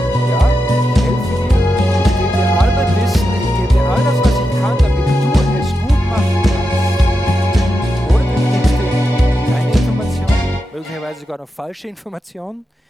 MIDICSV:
0, 0, Header, 1, 6, 480
1, 0, Start_track
1, 0, Key_signature, 6, "major"
1, 0, Tempo, 548446
1, 1324, Time_signature, 4, 2, 24, 8
1, 9920, End_track
2, 0, Start_track
2, 0, Title_t, "Alto flute"
2, 0, Program_c, 0, 73
2, 0, Note_on_c, 0, 73, 113
2, 128, Note_on_c, 0, 74, 111
2, 141, Note_off_c, 0, 73, 0
2, 1085, Note_off_c, 0, 74, 0
2, 1334, Note_on_c, 0, 70, 93
2, 1566, Note_on_c, 0, 73, 103
2, 1579, Note_off_c, 0, 70, 0
2, 1785, Note_on_c, 0, 75, 110
2, 1798, Note_off_c, 0, 73, 0
2, 2039, Note_on_c, 0, 77, 112
2, 2053, Note_off_c, 0, 75, 0
2, 3000, Note_off_c, 0, 77, 0
2, 3248, Note_on_c, 0, 73, 104
2, 3471, Note_on_c, 0, 74, 103
2, 3484, Note_off_c, 0, 73, 0
2, 3932, Note_on_c, 0, 73, 99
2, 3945, Note_off_c, 0, 74, 0
2, 4180, Note_on_c, 0, 71, 88
2, 4193, Note_off_c, 0, 73, 0
2, 4910, Note_off_c, 0, 71, 0
2, 9920, End_track
3, 0, Start_track
3, 0, Title_t, "String section"
3, 0, Program_c, 1, 48
3, 0, Note_on_c, 1, 71, 89
3, 0, Note_on_c, 1, 83, 106
3, 1288, Note_off_c, 1, 71, 0
3, 1289, Note_off_c, 1, 83, 0
3, 1329, Note_on_c, 1, 80, 109
3, 1331, Note_on_c, 1, 68, 102
3, 2736, Note_off_c, 1, 68, 0
3, 2736, Note_off_c, 1, 80, 0
3, 2759, Note_on_c, 1, 70, 92
3, 2759, Note_on_c, 1, 82, 102
3, 3230, Note_off_c, 1, 70, 0
3, 3230, Note_off_c, 1, 82, 0
3, 3237, Note_on_c, 1, 71, 97
3, 3239, Note_on_c, 1, 83, 94
3, 4179, Note_off_c, 1, 71, 0
3, 4180, Note_off_c, 1, 83, 0
3, 4198, Note_on_c, 1, 68, 78
3, 4200, Note_on_c, 1, 80, 82
3, 5139, Note_off_c, 1, 68, 0
3, 5140, Note_off_c, 1, 80, 0
3, 5160, Note_on_c, 1, 80, 105
3, 5161, Note_on_c, 1, 65, 85
3, 5163, Note_on_c, 1, 73, 84
3, 7046, Note_off_c, 1, 80, 0
3, 7047, Note_off_c, 1, 65, 0
3, 7048, Note_off_c, 1, 73, 0
3, 7075, Note_on_c, 1, 71, 92
3, 7079, Note_on_c, 1, 62, 101
3, 7080, Note_on_c, 1, 78, 102
3, 8968, Note_off_c, 1, 71, 0
3, 8970, Note_off_c, 1, 62, 0
3, 8970, Note_off_c, 1, 78, 0
3, 9002, Note_on_c, 1, 77, 103
3, 9008, Note_on_c, 1, 61, 89
3, 9009, Note_on_c, 1, 70, 88
3, 9228, Note_off_c, 1, 77, 0
3, 9231, Note_off_c, 1, 61, 0
3, 9231, Note_off_c, 1, 70, 0
3, 9920, End_track
4, 0, Start_track
4, 0, Title_t, "French horn section"
4, 0, Program_c, 2, 60
4, 0, Note_on_c, 2, 50, 82
4, 0, Note_on_c, 2, 54, 92
4, 0, Note_on_c, 2, 56, 75
4, 0, Note_on_c, 2, 59, 82
4, 1286, Note_off_c, 2, 56, 0
4, 1300, Note_off_c, 2, 59, 0
4, 1302, Note_off_c, 2, 50, 0
4, 1317, Note_on_c, 2, 56, 84
4, 1320, Note_on_c, 2, 58, 81
4, 1322, Note_on_c, 2, 53, 88
4, 3220, Note_off_c, 2, 58, 0
4, 3221, Note_off_c, 2, 53, 0
4, 3231, Note_on_c, 2, 59, 67
4, 3232, Note_on_c, 2, 50, 81
4, 4157, Note_off_c, 2, 54, 0
4, 4168, Note_off_c, 2, 56, 0
4, 4172, Note_off_c, 2, 59, 0
4, 4183, Note_on_c, 2, 51, 83
4, 4183, Note_on_c, 2, 59, 77
4, 4186, Note_off_c, 2, 50, 0
4, 4186, Note_on_c, 2, 61, 78
4, 4195, Note_on_c, 2, 66, 85
4, 5014, Note_off_c, 2, 51, 0
4, 5014, Note_off_c, 2, 59, 0
4, 5014, Note_off_c, 2, 61, 0
4, 5014, Note_off_c, 2, 66, 0
4, 5163, Note_on_c, 2, 65, 80
4, 5164, Note_on_c, 2, 56, 75
4, 5166, Note_on_c, 2, 54, 86
4, 5169, Note_on_c, 2, 58, 74
4, 7064, Note_off_c, 2, 65, 0
4, 7067, Note_off_c, 2, 58, 0
4, 7090, Note_on_c, 2, 59, 77
4, 7099, Note_on_c, 2, 50, 88
4, 8973, Note_off_c, 2, 56, 0
4, 8974, Note_off_c, 2, 54, 0
4, 8991, Note_off_c, 2, 59, 0
4, 8996, Note_off_c, 2, 50, 0
4, 9013, Note_on_c, 2, 53, 65
4, 9018, Note_on_c, 2, 56, 64
4, 9019, Note_on_c, 2, 66, 80
4, 9023, Note_on_c, 2, 58, 70
4, 9233, Note_off_c, 2, 53, 0
4, 9236, Note_off_c, 2, 56, 0
4, 9237, Note_off_c, 2, 66, 0
4, 9239, Note_off_c, 2, 58, 0
4, 9920, End_track
5, 0, Start_track
5, 0, Title_t, "Fingered electric bass"
5, 0, Program_c, 3, 33
5, 128, Note_on_c, 3, 47, 111
5, 317, Note_off_c, 3, 47, 0
5, 360, Note_on_c, 3, 35, 107
5, 552, Note_off_c, 3, 35, 0
5, 607, Note_on_c, 3, 47, 109
5, 796, Note_off_c, 3, 47, 0
5, 841, Note_on_c, 3, 47, 114
5, 1032, Note_off_c, 3, 47, 0
5, 1088, Note_on_c, 3, 29, 93
5, 1276, Note_off_c, 3, 29, 0
5, 1319, Note_on_c, 3, 30, 124
5, 1511, Note_off_c, 3, 30, 0
5, 1563, Note_on_c, 3, 42, 107
5, 1753, Note_off_c, 3, 42, 0
5, 1797, Note_on_c, 3, 30, 101
5, 1989, Note_off_c, 3, 30, 0
5, 2043, Note_on_c, 3, 42, 108
5, 2232, Note_off_c, 3, 42, 0
5, 2282, Note_on_c, 3, 30, 117
5, 2472, Note_off_c, 3, 30, 0
5, 2517, Note_on_c, 3, 42, 111
5, 2709, Note_off_c, 3, 42, 0
5, 2758, Note_on_c, 3, 42, 100
5, 2950, Note_off_c, 3, 42, 0
5, 3002, Note_on_c, 3, 34, 113
5, 3191, Note_off_c, 3, 34, 0
5, 3242, Note_on_c, 3, 35, 115
5, 3432, Note_off_c, 3, 35, 0
5, 3475, Note_on_c, 3, 47, 120
5, 3667, Note_off_c, 3, 47, 0
5, 3716, Note_on_c, 3, 35, 100
5, 3907, Note_off_c, 3, 35, 0
5, 3954, Note_on_c, 3, 47, 106
5, 4146, Note_off_c, 3, 47, 0
5, 4198, Note_on_c, 3, 37, 116
5, 4389, Note_off_c, 3, 37, 0
5, 4429, Note_on_c, 3, 49, 120
5, 4624, Note_off_c, 3, 49, 0
5, 4679, Note_on_c, 3, 49, 98
5, 4870, Note_off_c, 3, 49, 0
5, 4917, Note_on_c, 3, 29, 102
5, 5108, Note_off_c, 3, 29, 0
5, 5161, Note_on_c, 3, 30, 102
5, 5350, Note_off_c, 3, 30, 0
5, 5397, Note_on_c, 3, 42, 106
5, 5588, Note_off_c, 3, 42, 0
5, 5640, Note_on_c, 3, 30, 102
5, 5830, Note_off_c, 3, 30, 0
5, 5883, Note_on_c, 3, 42, 112
5, 6072, Note_off_c, 3, 42, 0
5, 6122, Note_on_c, 3, 30, 120
5, 6312, Note_off_c, 3, 30, 0
5, 6364, Note_on_c, 3, 42, 110
5, 6553, Note_off_c, 3, 42, 0
5, 6608, Note_on_c, 3, 42, 104
5, 6795, Note_off_c, 3, 42, 0
5, 6842, Note_on_c, 3, 34, 111
5, 7032, Note_off_c, 3, 34, 0
5, 7090, Note_on_c, 3, 35, 121
5, 7277, Note_off_c, 3, 35, 0
5, 7320, Note_on_c, 3, 47, 109
5, 7511, Note_off_c, 3, 47, 0
5, 7566, Note_on_c, 3, 35, 121
5, 7755, Note_off_c, 3, 35, 0
5, 7809, Note_on_c, 3, 47, 108
5, 7997, Note_off_c, 3, 47, 0
5, 8048, Note_on_c, 3, 35, 106
5, 8237, Note_off_c, 3, 35, 0
5, 8293, Note_on_c, 3, 47, 98
5, 8480, Note_off_c, 3, 47, 0
5, 8525, Note_on_c, 3, 47, 111
5, 8715, Note_off_c, 3, 47, 0
5, 8773, Note_on_c, 3, 29, 84
5, 8960, Note_off_c, 3, 29, 0
5, 9004, Note_on_c, 3, 30, 104
5, 9228, Note_off_c, 3, 30, 0
5, 9920, End_track
6, 0, Start_track
6, 0, Title_t, "Drums"
6, 112, Note_on_c, 9, 46, 73
6, 126, Note_on_c, 9, 54, 52
6, 200, Note_off_c, 9, 46, 0
6, 214, Note_off_c, 9, 54, 0
6, 237, Note_on_c, 9, 42, 46
6, 325, Note_off_c, 9, 42, 0
6, 345, Note_on_c, 9, 42, 66
6, 357, Note_on_c, 9, 36, 119
6, 369, Note_on_c, 9, 54, 53
6, 433, Note_off_c, 9, 42, 0
6, 445, Note_off_c, 9, 36, 0
6, 457, Note_off_c, 9, 54, 0
6, 594, Note_on_c, 9, 54, 52
6, 600, Note_on_c, 9, 46, 68
6, 612, Note_on_c, 9, 62, 60
6, 682, Note_off_c, 9, 54, 0
6, 687, Note_off_c, 9, 46, 0
6, 699, Note_off_c, 9, 62, 0
6, 719, Note_on_c, 9, 42, 55
6, 806, Note_off_c, 9, 42, 0
6, 834, Note_on_c, 9, 54, 107
6, 835, Note_on_c, 9, 42, 78
6, 836, Note_on_c, 9, 63, 85
6, 839, Note_on_c, 9, 36, 127
6, 847, Note_on_c, 9, 38, 127
6, 921, Note_off_c, 9, 54, 0
6, 923, Note_off_c, 9, 42, 0
6, 924, Note_off_c, 9, 63, 0
6, 926, Note_off_c, 9, 36, 0
6, 935, Note_off_c, 9, 38, 0
6, 956, Note_on_c, 9, 63, 91
6, 1043, Note_off_c, 9, 63, 0
6, 1078, Note_on_c, 9, 54, 60
6, 1085, Note_on_c, 9, 46, 63
6, 1166, Note_off_c, 9, 54, 0
6, 1172, Note_off_c, 9, 46, 0
6, 1194, Note_on_c, 9, 42, 50
6, 1282, Note_off_c, 9, 42, 0
6, 1308, Note_on_c, 9, 54, 54
6, 1313, Note_on_c, 9, 42, 65
6, 1317, Note_on_c, 9, 36, 106
6, 1318, Note_on_c, 9, 62, 41
6, 1395, Note_off_c, 9, 54, 0
6, 1400, Note_off_c, 9, 42, 0
6, 1405, Note_off_c, 9, 36, 0
6, 1405, Note_off_c, 9, 62, 0
6, 1548, Note_on_c, 9, 54, 57
6, 1558, Note_on_c, 9, 46, 74
6, 1561, Note_on_c, 9, 62, 74
6, 1635, Note_off_c, 9, 54, 0
6, 1645, Note_off_c, 9, 46, 0
6, 1649, Note_off_c, 9, 62, 0
6, 1675, Note_on_c, 9, 54, 36
6, 1676, Note_on_c, 9, 42, 49
6, 1687, Note_on_c, 9, 38, 37
6, 1762, Note_off_c, 9, 54, 0
6, 1763, Note_off_c, 9, 42, 0
6, 1774, Note_off_c, 9, 38, 0
6, 1792, Note_on_c, 9, 54, 96
6, 1797, Note_on_c, 9, 36, 125
6, 1798, Note_on_c, 9, 42, 70
6, 1802, Note_on_c, 9, 63, 91
6, 1808, Note_on_c, 9, 38, 117
6, 1879, Note_off_c, 9, 54, 0
6, 1884, Note_off_c, 9, 36, 0
6, 1885, Note_off_c, 9, 42, 0
6, 1889, Note_off_c, 9, 63, 0
6, 1895, Note_off_c, 9, 38, 0
6, 2036, Note_on_c, 9, 54, 53
6, 2041, Note_on_c, 9, 46, 69
6, 2123, Note_off_c, 9, 54, 0
6, 2128, Note_off_c, 9, 46, 0
6, 2162, Note_on_c, 9, 42, 47
6, 2250, Note_off_c, 9, 42, 0
6, 2276, Note_on_c, 9, 54, 48
6, 2277, Note_on_c, 9, 42, 65
6, 2280, Note_on_c, 9, 36, 127
6, 2364, Note_off_c, 9, 54, 0
6, 2365, Note_off_c, 9, 42, 0
6, 2367, Note_off_c, 9, 36, 0
6, 2512, Note_on_c, 9, 54, 60
6, 2520, Note_on_c, 9, 46, 72
6, 2533, Note_on_c, 9, 62, 60
6, 2533, Note_on_c, 9, 64, 89
6, 2599, Note_off_c, 9, 54, 0
6, 2608, Note_off_c, 9, 46, 0
6, 2620, Note_off_c, 9, 62, 0
6, 2620, Note_off_c, 9, 64, 0
6, 2634, Note_on_c, 9, 42, 59
6, 2722, Note_off_c, 9, 42, 0
6, 2746, Note_on_c, 9, 54, 97
6, 2751, Note_on_c, 9, 42, 77
6, 2756, Note_on_c, 9, 36, 127
6, 2763, Note_on_c, 9, 38, 120
6, 2763, Note_on_c, 9, 63, 85
6, 2833, Note_off_c, 9, 54, 0
6, 2838, Note_off_c, 9, 42, 0
6, 2844, Note_off_c, 9, 36, 0
6, 2850, Note_off_c, 9, 38, 0
6, 2850, Note_off_c, 9, 63, 0
6, 2869, Note_on_c, 9, 63, 91
6, 2957, Note_off_c, 9, 63, 0
6, 2996, Note_on_c, 9, 46, 71
6, 2998, Note_on_c, 9, 54, 62
6, 3084, Note_off_c, 9, 46, 0
6, 3085, Note_off_c, 9, 54, 0
6, 3120, Note_on_c, 9, 42, 54
6, 3208, Note_off_c, 9, 42, 0
6, 3236, Note_on_c, 9, 54, 53
6, 3237, Note_on_c, 9, 62, 40
6, 3238, Note_on_c, 9, 42, 71
6, 3240, Note_on_c, 9, 36, 100
6, 3324, Note_off_c, 9, 54, 0
6, 3325, Note_off_c, 9, 42, 0
6, 3325, Note_off_c, 9, 62, 0
6, 3327, Note_off_c, 9, 36, 0
6, 3469, Note_on_c, 9, 54, 55
6, 3475, Note_on_c, 9, 62, 70
6, 3476, Note_on_c, 9, 46, 68
6, 3556, Note_off_c, 9, 54, 0
6, 3563, Note_off_c, 9, 62, 0
6, 3564, Note_off_c, 9, 46, 0
6, 3592, Note_on_c, 9, 54, 32
6, 3598, Note_on_c, 9, 42, 51
6, 3679, Note_off_c, 9, 54, 0
6, 3686, Note_off_c, 9, 42, 0
6, 3706, Note_on_c, 9, 54, 108
6, 3715, Note_on_c, 9, 42, 73
6, 3716, Note_on_c, 9, 36, 118
6, 3722, Note_on_c, 9, 63, 85
6, 3724, Note_on_c, 9, 38, 116
6, 3794, Note_off_c, 9, 54, 0
6, 3802, Note_off_c, 9, 42, 0
6, 3803, Note_off_c, 9, 36, 0
6, 3810, Note_off_c, 9, 63, 0
6, 3812, Note_off_c, 9, 38, 0
6, 3954, Note_on_c, 9, 46, 70
6, 3954, Note_on_c, 9, 54, 50
6, 4041, Note_off_c, 9, 54, 0
6, 4042, Note_off_c, 9, 46, 0
6, 4076, Note_on_c, 9, 42, 42
6, 4164, Note_off_c, 9, 42, 0
6, 4192, Note_on_c, 9, 42, 70
6, 4197, Note_on_c, 9, 36, 127
6, 4203, Note_on_c, 9, 54, 48
6, 4279, Note_off_c, 9, 42, 0
6, 4285, Note_off_c, 9, 36, 0
6, 4290, Note_off_c, 9, 54, 0
6, 4434, Note_on_c, 9, 46, 66
6, 4442, Note_on_c, 9, 54, 53
6, 4457, Note_on_c, 9, 62, 59
6, 4457, Note_on_c, 9, 64, 85
6, 4522, Note_off_c, 9, 46, 0
6, 4530, Note_off_c, 9, 54, 0
6, 4544, Note_off_c, 9, 62, 0
6, 4544, Note_off_c, 9, 64, 0
6, 4563, Note_on_c, 9, 42, 53
6, 4650, Note_off_c, 9, 42, 0
6, 4676, Note_on_c, 9, 42, 83
6, 4676, Note_on_c, 9, 54, 93
6, 4678, Note_on_c, 9, 36, 127
6, 4688, Note_on_c, 9, 38, 118
6, 4688, Note_on_c, 9, 63, 78
6, 4764, Note_off_c, 9, 42, 0
6, 4764, Note_off_c, 9, 54, 0
6, 4766, Note_off_c, 9, 36, 0
6, 4776, Note_off_c, 9, 38, 0
6, 4776, Note_off_c, 9, 63, 0
6, 4795, Note_on_c, 9, 63, 93
6, 4883, Note_off_c, 9, 63, 0
6, 4919, Note_on_c, 9, 54, 54
6, 4925, Note_on_c, 9, 46, 59
6, 5007, Note_off_c, 9, 54, 0
6, 5012, Note_off_c, 9, 46, 0
6, 5040, Note_on_c, 9, 42, 51
6, 5128, Note_off_c, 9, 42, 0
6, 5154, Note_on_c, 9, 54, 53
6, 5160, Note_on_c, 9, 36, 106
6, 5162, Note_on_c, 9, 42, 67
6, 5242, Note_off_c, 9, 54, 0
6, 5247, Note_off_c, 9, 36, 0
6, 5250, Note_off_c, 9, 42, 0
6, 5386, Note_on_c, 9, 54, 51
6, 5405, Note_on_c, 9, 46, 78
6, 5406, Note_on_c, 9, 62, 70
6, 5474, Note_off_c, 9, 54, 0
6, 5492, Note_off_c, 9, 46, 0
6, 5494, Note_off_c, 9, 62, 0
6, 5522, Note_on_c, 9, 42, 47
6, 5610, Note_off_c, 9, 42, 0
6, 5632, Note_on_c, 9, 54, 95
6, 5639, Note_on_c, 9, 36, 121
6, 5640, Note_on_c, 9, 63, 90
6, 5642, Note_on_c, 9, 42, 73
6, 5652, Note_on_c, 9, 38, 121
6, 5719, Note_off_c, 9, 54, 0
6, 5727, Note_off_c, 9, 36, 0
6, 5728, Note_off_c, 9, 63, 0
6, 5730, Note_off_c, 9, 42, 0
6, 5739, Note_off_c, 9, 38, 0
6, 5868, Note_on_c, 9, 54, 51
6, 5888, Note_on_c, 9, 46, 67
6, 5955, Note_off_c, 9, 54, 0
6, 5976, Note_off_c, 9, 46, 0
6, 6007, Note_on_c, 9, 42, 44
6, 6094, Note_off_c, 9, 42, 0
6, 6113, Note_on_c, 9, 54, 49
6, 6123, Note_on_c, 9, 36, 127
6, 6126, Note_on_c, 9, 42, 64
6, 6201, Note_off_c, 9, 54, 0
6, 6211, Note_off_c, 9, 36, 0
6, 6214, Note_off_c, 9, 42, 0
6, 6238, Note_on_c, 9, 54, 33
6, 6326, Note_off_c, 9, 54, 0
6, 6353, Note_on_c, 9, 54, 55
6, 6368, Note_on_c, 9, 46, 65
6, 6371, Note_on_c, 9, 62, 53
6, 6371, Note_on_c, 9, 64, 74
6, 6440, Note_off_c, 9, 54, 0
6, 6456, Note_off_c, 9, 46, 0
6, 6459, Note_off_c, 9, 62, 0
6, 6459, Note_off_c, 9, 64, 0
6, 6494, Note_on_c, 9, 42, 52
6, 6582, Note_off_c, 9, 42, 0
6, 6591, Note_on_c, 9, 54, 95
6, 6604, Note_on_c, 9, 36, 125
6, 6607, Note_on_c, 9, 42, 79
6, 6609, Note_on_c, 9, 63, 81
6, 6618, Note_on_c, 9, 38, 120
6, 6678, Note_off_c, 9, 54, 0
6, 6692, Note_off_c, 9, 36, 0
6, 6694, Note_off_c, 9, 42, 0
6, 6697, Note_off_c, 9, 63, 0
6, 6706, Note_off_c, 9, 38, 0
6, 6718, Note_on_c, 9, 63, 89
6, 6805, Note_off_c, 9, 63, 0
6, 6844, Note_on_c, 9, 54, 56
6, 6858, Note_on_c, 9, 46, 67
6, 6931, Note_off_c, 9, 54, 0
6, 6946, Note_off_c, 9, 46, 0
6, 6957, Note_on_c, 9, 54, 36
6, 6973, Note_on_c, 9, 42, 55
6, 7044, Note_off_c, 9, 54, 0
6, 7060, Note_off_c, 9, 42, 0
6, 7082, Note_on_c, 9, 54, 56
6, 7087, Note_on_c, 9, 36, 99
6, 7096, Note_on_c, 9, 42, 65
6, 7170, Note_off_c, 9, 54, 0
6, 7174, Note_off_c, 9, 36, 0
6, 7183, Note_off_c, 9, 42, 0
6, 7324, Note_on_c, 9, 54, 57
6, 7324, Note_on_c, 9, 62, 67
6, 7329, Note_on_c, 9, 46, 79
6, 7412, Note_off_c, 9, 54, 0
6, 7412, Note_off_c, 9, 62, 0
6, 7417, Note_off_c, 9, 46, 0
6, 7448, Note_on_c, 9, 42, 43
6, 7451, Note_on_c, 9, 54, 32
6, 7459, Note_on_c, 9, 38, 39
6, 7535, Note_off_c, 9, 42, 0
6, 7538, Note_off_c, 9, 54, 0
6, 7546, Note_off_c, 9, 38, 0
6, 7563, Note_on_c, 9, 36, 123
6, 7564, Note_on_c, 9, 63, 91
6, 7567, Note_on_c, 9, 54, 102
6, 7570, Note_on_c, 9, 42, 76
6, 7580, Note_on_c, 9, 38, 104
6, 7651, Note_off_c, 9, 36, 0
6, 7652, Note_off_c, 9, 63, 0
6, 7654, Note_off_c, 9, 54, 0
6, 7658, Note_off_c, 9, 42, 0
6, 7668, Note_off_c, 9, 38, 0
6, 7685, Note_on_c, 9, 54, 44
6, 7772, Note_off_c, 9, 54, 0
6, 7800, Note_on_c, 9, 46, 66
6, 7800, Note_on_c, 9, 54, 54
6, 7887, Note_off_c, 9, 46, 0
6, 7888, Note_off_c, 9, 54, 0
6, 7925, Note_on_c, 9, 42, 47
6, 8013, Note_off_c, 9, 42, 0
6, 8038, Note_on_c, 9, 42, 65
6, 8038, Note_on_c, 9, 54, 50
6, 8044, Note_on_c, 9, 36, 127
6, 8125, Note_off_c, 9, 54, 0
6, 8126, Note_off_c, 9, 42, 0
6, 8132, Note_off_c, 9, 36, 0
6, 8152, Note_on_c, 9, 54, 35
6, 8240, Note_off_c, 9, 54, 0
6, 8273, Note_on_c, 9, 54, 59
6, 8286, Note_on_c, 9, 46, 68
6, 8300, Note_on_c, 9, 62, 60
6, 8361, Note_off_c, 9, 54, 0
6, 8373, Note_off_c, 9, 46, 0
6, 8388, Note_off_c, 9, 62, 0
6, 8409, Note_on_c, 9, 42, 53
6, 8496, Note_off_c, 9, 42, 0
6, 8513, Note_on_c, 9, 54, 94
6, 8524, Note_on_c, 9, 36, 127
6, 8525, Note_on_c, 9, 42, 77
6, 8533, Note_on_c, 9, 63, 80
6, 8537, Note_on_c, 9, 38, 122
6, 8600, Note_off_c, 9, 54, 0
6, 8611, Note_off_c, 9, 36, 0
6, 8613, Note_off_c, 9, 42, 0
6, 8621, Note_off_c, 9, 63, 0
6, 8625, Note_off_c, 9, 38, 0
6, 8648, Note_on_c, 9, 63, 89
6, 8736, Note_off_c, 9, 63, 0
6, 8761, Note_on_c, 9, 54, 57
6, 8772, Note_on_c, 9, 46, 63
6, 8849, Note_off_c, 9, 54, 0
6, 8860, Note_off_c, 9, 46, 0
6, 8883, Note_on_c, 9, 42, 48
6, 8970, Note_off_c, 9, 42, 0
6, 8995, Note_on_c, 9, 54, 78
6, 9004, Note_on_c, 9, 36, 117
6, 9007, Note_on_c, 9, 49, 85
6, 9012, Note_on_c, 9, 62, 75
6, 9083, Note_off_c, 9, 54, 0
6, 9092, Note_off_c, 9, 36, 0
6, 9095, Note_off_c, 9, 49, 0
6, 9099, Note_off_c, 9, 62, 0
6, 9920, End_track
0, 0, End_of_file